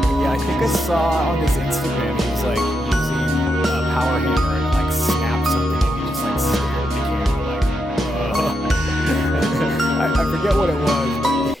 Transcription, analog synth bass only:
X:1
M:4/4
L:1/16
Q:1/4=83
K:Ebm
V:1 name="Analog synth bass" clef=bass
D,,3 D,, D,,4 D,,4 C,,2 D,,2 | E,,3 E,, E,,4 E,,8 | D,,3 D,, D,,4 D,,4 C,,2 D,,2 | E,,3 E,, E,,4 E,,8 |]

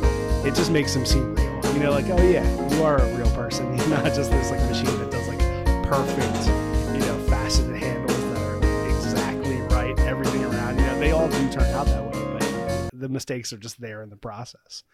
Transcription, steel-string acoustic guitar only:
X:1
M:4/4
L:1/16
Q:1/4=111
K:Abmix
V:1 name="Steel-string acoustic guitar"
[A,B,EAc]3 [EAc]4 [EAc]3 [B,EAc]3 [A,B,EAc]3 | [B,,F,B,DFd]3 [B,DFd]4 [B,DFd]3 [B,DFd]3 [B,,F,B,DFd]3 | [G,B,DFd]3 [DFd]4 [DFd]3 [B,DFd]3 [G,B,DFd]3 | [A,B,EAc]3 [EAc]4 [EAc]3 [B,EAc]3 [A,B,EAc]3 |
[A,B,EAc]3 [EAc]4 [EAc]3 [B,EAc]3 [A,B,EAc]3 | [B,,F,B,DFd]3 [B,DFd]4 [B,DFd]3 [B,DFd]3 [B,,F,B,DFd]3 |]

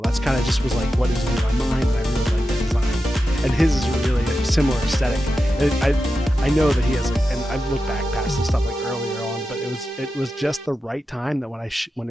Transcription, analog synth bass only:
X:1
M:4/4
L:1/16
Q:1/4=135
K:Gm
V:1 name="Analog synth bass" clef=bass
z G,,, G,,, G,,, z G,,, G,,, F,,, z F,,, F,,, F,,, z F,,, F,,, F,,, | z G,,, G,,, G,,, z G,,, G,,, F,,, z B,,, B,,, B,,, z B,,, B,,, B,,, | z D,, D,, D,, z D,, D,, C,, z G,,, G,,, G,,, z G,,, G,,, G,,, | z C,, C,, C,, z C,, C,, B,,, z B,,, B,,, B,,, z B,,, B,,, B,,, |
G,,,12 z4 | z16 |]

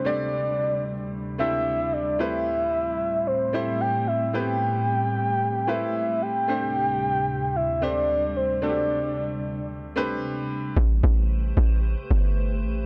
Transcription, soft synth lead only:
X:1
M:4/4
L:1/8
Q:"Swing 16ths" 1/4=112
K:Am
V:1 name="Soft synth lead"
d4 z e2 d | e4 c e g e | g4- g e2 g- | g4 e d2 c |
d4 z4 | z8 |]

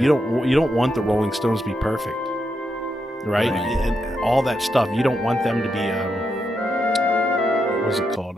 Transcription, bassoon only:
X:1
M:6/8
L:1/8
Q:3/8=74
K:C
V:1 name="Bassoon" clef=bass
G,,3 G,,3 | C,3 C,3 | [K:F] F,,6 | G,,6 |
A,,3 B,,3 |]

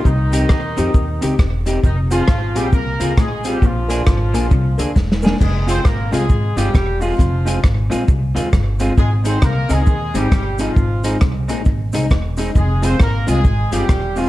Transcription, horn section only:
X:1
M:4/4
L:1/8
Q:"Swing" 1/4=134
K:Fm
V:1 name="Horn section"
[E,E]6 z2 | [E,E] [F,F]2 [G,G] [B,B]2 [A,A] [G,G] | [F,F]6 z2 | [A,A] [Cc] [B,B] [A,A]2 [G,G]2 [F,F]- |
[F,F]2 z6 | [A,A] [Cc] [B,B] [A,A]2 [G,G]2 [F,F]- | [F,F]2 z6 | [A,A] [Cc] [B,B] [A,A]2 [G,G]2 [F,F] |]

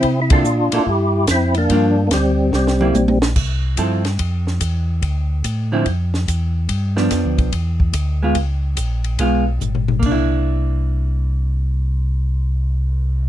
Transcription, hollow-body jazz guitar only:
X:1
M:4/4
L:1/8
Q:"Swing" 1/4=144
K:Cmix
V:1 name="Hollow-body jazz guitar"
z [B,EA] z [B,EA] z4 | [F,B,D] z4 [G,B,E] z2 | z2 [F,CEA] z4 z | z3 [D,F,CE] z4 |
z [F,=B,D]3 z3 [_A,B,F] | z4 [_A,_CF] z3 | [B,DE]8- | [B,DE]8 |]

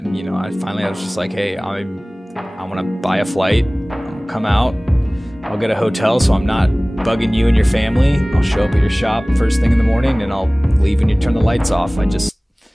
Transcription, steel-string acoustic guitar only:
X:1
M:4/4
L:1/8
Q:"Swing 16ths" 1/4=78
K:F#
V:1 name="Steel-string acoustic guitar"
F, A, E G A, E G A, | B,, E, A, D E, A, D F, | F, E G E G A, E A, | B, E A E A D E G, |]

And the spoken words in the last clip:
And you know i finally i was just like hey i'm i want to buy a flight. I'm gonna come out. I'll get a hotel so i'm not bugging you and your family. I'll show up at your shop first thing in the morning and i'll leave when you turn the lights off. I just